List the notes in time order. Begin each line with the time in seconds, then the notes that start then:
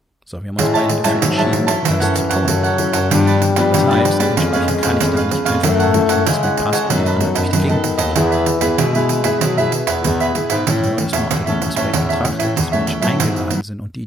0.58 A2 G#3 C#4 E4 G#4 C#5 E5 A5, pandeiro
0.74 C#5 E5 A5, pandeiro
0.89 muted cavaquinho stroke, pandeiro
1.04 A2 G#3 C#4 E4 C#5 E5 A5, pandeiro
1.21 G#2 E3 F#3 G#4 C#5 E5 A5, pandeiro
1.38 G#3 C#4 E4 C#5 E5 A5, pandeiro
1.53 pandeiro
1.67 C#4 E4 A4 C#5 E5 A5, pandeiro
1.84 F#2 E3 F#3 E4 A4 C#5 F#5, pandeiro
2.00 C#4 E4 A4 C#5 F#5, pandeiro
2.15 muted cavaquinho stroke, pandeiro
2.30 F#2 A4 C#5 F#5, pandeiro
2.48 F#2 C#3 F#3 C#4 E4 A4, pandeiro
2.63 A4 C#5 F#5, pandeiro
2.78 C#4 E4 A4, pandeiro
2.92 F#2 A4 C#5 F#5, pandeiro
3.10 G2 F3 G3 B3 D4 F4 G4 B4 D5, pandeiro
3.27 G4 B4 D5, pandeiro
3.42 muted cavaquinho stroke, pandeiro
3.56 G2 F3 B3 D4 G4 B4 D5, pandeiro
3.74 G2 D3 F4 G4 B4 D5, pandeiro
3.90 F3 B3 D4 G4 B4 D5, pandeiro
4.05 pandeiro
4.20 B3 C#4 G4 G#4 B4 D5, pandeiro
4.37 F2 F3 G#3 F4 B4 C#5 F5, pandeiro
4.53 B3 C#4 G#4 B4 C#5 F5, pandeiro
4.68 muted cavaquinho stroke, pandeiro
4.83 F2 B4 C#5 F5, pandeiro
5.00 F2 F3 B3 C#4 G#4, pandeiro
5.17 B4 C#5 F5, pandeiro
5.31 B3 C#4 G#4, pandeiro
5.45 F2 B4 C#5 F5, pandeiro
5.63 F#2 F#3 A3 C#4 E4 A4 C#5 F#5, pandeiro
5.80 A4 C#5 F#5, pandeiro
5.94 C#4 E4 A4, muted cavaquinho stroke, pandeiro
6.09 F#2 A4 C#5 F#5, pandeiro
6.26 C#3 G#3 E4 A4 C#5 F#5, pandeiro
6.43 C#4 E4 C#5 F#5, pandeiro
6.57 pandeiro
6.72 A4 C#5 F#5, pandeiro
6.90 F#2 F#3 B3 D#4 A4 B4 D#5, pandeiro
7.05 A4 B4 D#5, pandeiro
7.20 B3 D#4 A4, muted cavaquinho stroke, pandeiro
7.35 F#2 A4 B4 D#5, pandeiro
7.46 D3
7.53 F#2 D#3 F#3, pandeiro
7.68 B3 D#4 A4 B4 D#5, pandeiro
7.84 pandeiro
7.98 D#2 A4 B4 D#5, pandeiro
8.15 E2 E3 B3 E4 G#4 B4 E5, pandeiro
8.31 G#4 B4 E5, pandeiro
8.46 muted cavaquinho stroke, pandeiro
8.61 E2 B3 E4 G#4 B4 E5, pandeiro
8.78 B2 G#3 E4 G#4 B4 E5, pandeiro
8.94 B3 E4 G#4 B4 E5, pandeiro
9.09 pandeiro
9.24 B3 E4 G#4 B4 E5, pandeiro
9.41 B2 E3 F#3 E4 G#4 B4 E5, pandeiro
9.57 B3 E4 G#4 B4 E5, pandeiro
9.72 E3, muted cavaquinho stroke, pandeiro
9.87 E2 G#4 B4 E5, pandeiro
10.04 E2 B2 B3 E4 G#4, pandeiro
10.20 G#4 B4 E5, pandeiro
10.35 B3 E4 G#4, pandeiro
10.50 G#2 G#4 B4 E5, pandeiro
10.67 A2 E3 A3 C#4 E4 A4 C#5 E5, pandeiro
10.84 pandeiro
10.98 E3 A3 C#4, muted cavaquinho stroke, pandeiro
11.13 E2 A4 C#5 E5, pandeiro
11.30 E2 E3 E4 A4 C#5 E5, pandeiro
11.46 E3 A3 C#4 A4 C#5 E5, pandeiro
11.62 pandeiro
11.76 A2 E3 A3 C#4 A4 C#5 E5, pandeiro
11.93 E2 A2 E4 A4 C#5 E5, pandeiro
12.09 A4 C#5 E5, pandeiro
12.24 E3 A3 C#4, muted cavaquinho stroke, pandeiro
12.39 A2 A4 C#5 E5, pandeiro
12.57 E2 E3, pandeiro
12.72 E3 A3 C#4 A4 C#5 E5, pandeiro
12.86 E4 A4 C#5 E5, pandeiro
13.01 A2 F#3 B3 E4 A4 C#5 E5, pandeiro
13.19 G#2 F#4 G#4 B4 E5, pandeiro
13.36 pandeiro
13.50 F#3 B3 E4, muted cavaquinho stroke, pandeiro